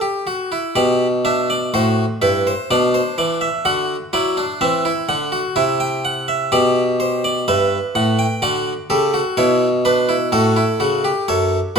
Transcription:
harpsichord
Already playing: D3 F#5
0.01 G4
0.27 F#4
0.52 E4
0.76 B2 G4 D5
1.25 D4 E5
1.50 D5
1.74 A2 F#4 C5
2.22 G2 E4 B4
2.47 C5
2.71 B2 D4 D5
2.94 C5
3.18 E3 D5
3.41 E5
3.65 D3 F#4 F#5
4.13 F#3 E4 D5
4.37 D4
4.61 E3 C4 E5
4.85 E4
5.09 D3 F#5
5.32 F#4
5.56 C3 E4 E5
5.80 G5
6.05 F#5
6.28 E5
6.52 B2 G4 D5
7.00 C5
7.24 D5
7.48 G2 B4 E5
7.95 A2 F#5
8.19 G5
8.42 D3 F#4 D5
8.90 C#3 G4 A4
9.14 F#4
9.37 B2 E4 C#5
9.85 D4 B4
10.09 E4
10.32 A2 F#4 A4
10.56 E4
10.80 C#3 F#4
11.05 G4
11.28 F#2 A4 C#5

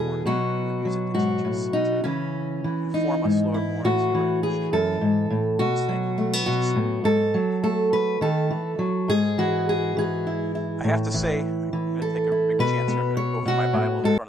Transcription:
steel-string acoustic guitar
Already playing: E2 B2 E3 B3 G#4
0.26 B2 F#3 B3 D#4 F#4
0.85 F#3
1.14 G#2 F#4
1.45 A2
1.73 B2 D#4
2.04 C#3 E3 C#4
2.64 E3
2.94 D#4
3.24 G#2
3.54 E4
3.84 A2 F#4
4.15 E3
4.43 G#4
4.73 F#2 A4
5.01 G#2
5.30 A2
5.59 B2 F#4
5.88 F#3
6.18 A3
6.33 B3
6.46 B2 F#4
6.75 A2
7.04 G#2 A4
7.34 F#3
7.63 A3 A4
7.93 B4
8.21 D#3 A4
8.50 E3
8.79 F#3
9.08 G#2 G#4
9.38 E3 F#4
9.69 G#4
9.97 E3 G#4
10.27 E4
10.55 E4
10.84 A2
11.14 E3
11.73 E3
12.02 A4
12.32 E4
12.59 B2 B4
12.88 B3
13.17 C#5
13.46 B2 F#4
13.73 A2
14.04 G#2 A4

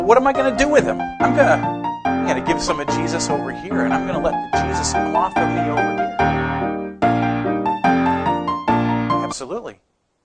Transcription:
upright piano
Already playing: F3 C4 F4
0.35 C2 C3 D#5
0.56 F5
0.79 F3 C4 F4
0.99 G5
1.20 A#1 A#2 F5
1.42 G5
1.63 F3 A#3 D4 A5
1.84 A#5
2.05 F1 F2 G5
2.26 A5
2.47 F3 A#3 D4 A#5
2.68 C6
2.88 A#1 A#2 A#5
3.30 F3 A#3 D4 G#5
3.71 F1 F2
3.91 G5
4.13 F3 A#3 D4
4.32 G#5
4.53 D#1 D#2 G5
4.74 A5
4.94 G3 A#3 D#4 G5
5.15 A5
5.36 A#1 A#2 G5
5.57 F5
5.77 G3 A#3 D#4 G5
5.98 F5
6.19 D#1 D#2 G5
6.61 G3 A#3 D#4
7.02 A#1 A#2 F5
7.22 G5
7.44 G3 A#3 D#4
7.66 A5
7.84 F1 F2 G5
8.06 A5
8.26 F3 A#3 D4 A#5
8.48 C6
8.68 A#1 A#2 A5
8.89 A#5
9.10 F3 A#3 D4 C6

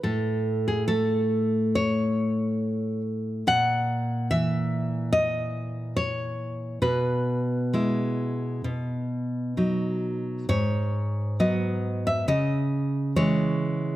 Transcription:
nylon-string guitar
0.03 A2 A4
0.68 G#4
0.88 A3 A4
1.75 C#5
3.47 A#2 F#5
4.31 E3 E5
5.13 D#5
5.97 C#5
6.82 B2 B4
7.73 G#3 E4
8.64 B2
9.57 F#3 D#4
10.49 G#2 C#5
11.40 F#3 B3 D#5
12.07 E5
12.28 C#3 D#5
13.16 E3 G#3 C#5

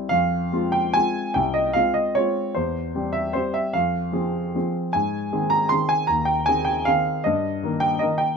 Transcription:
grand piano
0.09 F2 F5
0.52 G#3 C4 F4
0.72 G5
0.94 G#3 C4 F4 G#5
1.34 C2 G5
1.54 D#5
1.73 G#3 C4 F4 F5
1.94 D#5
2.15 G#3 C4 F4 C#5
2.55 E2 C5
2.95 G3 C4 G4
3.13 E5
3.33 G3 C4 G4 C5
3.54 E5
3.73 F2 F5
4.13 F3 C4 G#4
4.55 F3 C4 G#4
4.93 G#2 G#5
5.32 D#3 C4 G#4
5.50 A#5
5.69 D#3 C4 G#4 C6
5.89 G#5
6.07 D#2 A#5
6.25 G5
6.46 D#3 C4 G#4 G#5
6.65 G5
6.85 D#3 C4 G#4 F5
7.24 G2 D#5
7.63 D#3 A#3 A#4
7.80 G5
7.99 D#3 A#3 A#4 D#5
8.18 G5

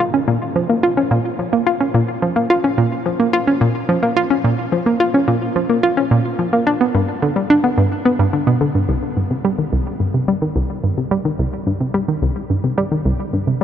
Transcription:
synth arpeggio sound
0.00 F4
0.14 C#4
0.28 A#2
0.56 F3
0.69 A#3
0.83 F4
0.97 C#4
1.11 A#2
1.39 F3
1.53 A#3
1.67 F4
1.81 C#4
1.94 A#2
2.22 F3
2.36 A#3
2.50 F4
2.64 C#4
2.78 A#2
3.06 F3
3.20 A#3
3.33 F4
3.47 C#4
3.61 A#2
3.89 F3
4.03 A#3
4.17 F4
4.30 C#4
4.44 A#2
4.72 F3
4.86 A#3
5.00 F4
5.14 C#4
5.28 A#2
5.56 F3
5.70 A#3
5.83 F4
5.97 C#4
6.11 A#2
6.39 F3
6.53 A#3
6.67 D4
6.81 B3
6.95 G2
7.22 D3
7.36 G3
7.50 D4
7.64 B3
7.78 G2
8.05 B3
8.19 G2
8.33 D3
8.47 B2
8.61 D3
8.75 G2
8.89 C2
9.17 G2
9.31 C3
9.45 G3
9.58 D#3
9.73 C2
10.00 G2
10.14 C3
10.28 G3
10.42 D#3
10.56 C2
10.84 G2
10.97 C3
11.11 G3
11.25 D#3
11.39 C2
11.67 G2
11.81 C3
11.94 G3
12.08 D#3
12.22 C2
12.50 G2
12.64 C3
12.78 G3
12.92 D#3
13.05 C2
13.33 G2
13.47 C3

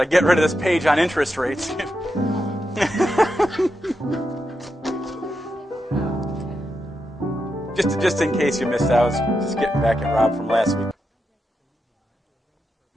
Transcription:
grand piano
0.20 G2
0.24 F#3 A3
0.31 B3
1.46 D4
1.57 E4
1.69 F#4
1.80 G4
1.94 A4
2.05 B4
2.15 G#2 G3 A#3 C4
2.94 G3 A#3
4.00 C3 B3
4.07 D4
4.11 E4
4.82 C4 E4 F#4
5.22 F#4
5.45 G4
5.71 B4
5.91 D2 C3 G3
5.96 E4
7.20 C3 F#3 D4 F#4
7.37 G4
7.53 A4
7.68 C5
7.83 G2 G4 B4
7.98 B4 D5
8.18 G4 B4
8.31 F#3 G3 A3 B3
8.65 B4 D5
8.80 D2 F#3 B4 E5
8.97 D5 F#5
9.13 E5 G5
9.27 F#3 G3 A3 B3
9.57 D5 G5
9.74 D2 D3
10.04 D5 F5
10.18 F3 C4 D4 C5 E5
10.50 B4 D5
10.66 G2 B3

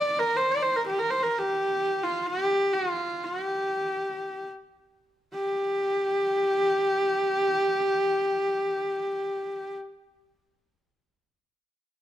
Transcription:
horsehead fiddle
Already playing: D5
0.19 A#4
0.37 C5
0.51 D5
0.62 C5
0.76 A#4
0.87 G4
0.99 A#4
1.11 C5
1.23 A#4
1.39 G4
2.04 F4
2.27 G4
2.73 F#4
2.90 F4
3.24 F#4
3.42 G4
5.34 G4

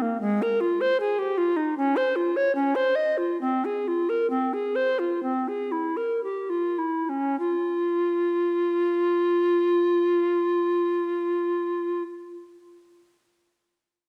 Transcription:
recorder
0.02 A#3
0.21 G#3
0.42 A#4
0.61 F4
0.81 C5
1.00 G#4
1.19 G4
1.38 F4
1.57 D#4
1.77 C#4
1.96 C5
2.16 F4
2.36 C#5
2.55 C#4
2.75 C5
2.95 D#5
3.18 F4
3.41 C4
3.65 G#4
3.88 F4
4.09 A#4
4.30 C4
4.54 G#4
4.76 C5
4.99 F4
5.23 C4
5.48 G#4
5.72 E4
5.97 A#4
6.24 G4
6.50 F4
6.78 E4
7.09 C#4
7.39 F4

